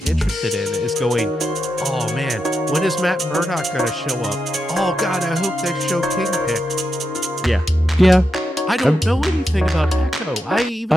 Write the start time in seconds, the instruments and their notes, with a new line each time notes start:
0.06 detuned saw bass D#2, open hi-hat, cabasa
0.21 detuned saw bass G#1, cross-stick, closed hi-hat, cabasa
0.29 analog synth pad D#3 F#4 A#4 C#5 F5, harp A#4, crash, cabasa
0.51 cabasa
0.66 harp A#4, cabasa
0.74 cabasa
0.88 cabasa
0.96 harp G#4, cabasa
1.11 cabasa
1.18 synth stab D#4 F#4 C#5, cabasa
1.41 synth stab D#4 F#4 C#5, harp C5, cabasa
1.56 cabasa
1.63 cabasa
1.78 harp C#5, cabasa
1.86 cabasa
2.00 cabasa
2.08 harp C#5, cabasa
2.30 cabasa
2.45 synth stab D#4 F#4 C#5, harp C#5, cabasa
2.53 cabasa
2.67 cabasa
2.75 synth stab D#4 F#4 C#5, harp C5, cabasa
2.90 cabasa
2.98 cabasa
3.20 harp D#5, cabasa
3.34 synth stab D#4 F#4 C#5, cabasa
3.42 cabasa
3.57 harp F5, cabasa
3.64 analog synth pad C#3 D#4 G#4 C6, cabasa
3.79 synth stab D#4 F4 C5 C#5, cabasa
3.87 harp D#5, cabasa
4.09 cabasa
4.24 harp D#5, cabasa
4.32 cabasa
4.46 cabasa
4.54 harp C#5, cabasa
4.69 cabasa
4.76 synth stab D#4 F4 C5 C#5, cabasa
4.99 synth stab D#4 F4 C5 C#5, harp F5, cabasa
5.14 cabasa
5.21 cabasa
5.36 harp F5, cabasa
5.44 analog synth pad A#4, cabasa
5.58 cabasa
5.66 harp C5, cabasa
5.81 cabasa
5.88 cabasa
6.03 synth stab D#4 F4 C5 C#5, harp C5, cabasa
6.11 cabasa
6.26 cabasa
6.33 synth stab D#4 F4 C5 C#5, harp A#4, cabasa
6.48 cabasa
6.56 cabasa
6.70 cabasa
6.78 harp G#4, cabasa
6.93 cabasa
7.00 cabasa
7.15 harp F4, cabasa
7.23 cabasa
7.38 cabasa
7.45 detuned saw bass D#2, analog synth pad C#4 F#4 A#4 F5, clap
7.67 detuned saw bass D#2, open hi-hat
7.90 clap
8.05 cross-stick
8.12 detuned saw bass C#2, open hi-hat
8.35 synth stab D#4 F#4 C#5, clap
8.57 synth stab D#4 F#4 C#5, open hi-hat
8.79 clap
9.02 detuned saw bass F#2, open hi-hat
9.17 detuned saw bass C#2
9.24 detuned saw bass D#2, clap
9.47 detuned saw bass D#2, open hi-hat
9.61 synth stab D#4 F#4 C#5
9.69 clap
9.84 cross-stick
9.91 detuned saw bass C#2, synth stab D#4 F#4 C#5, open hi-hat
10.14 clap
10.36 open hi-hat
10.51 synth stab D#4 F#4 C#5
10.59 clap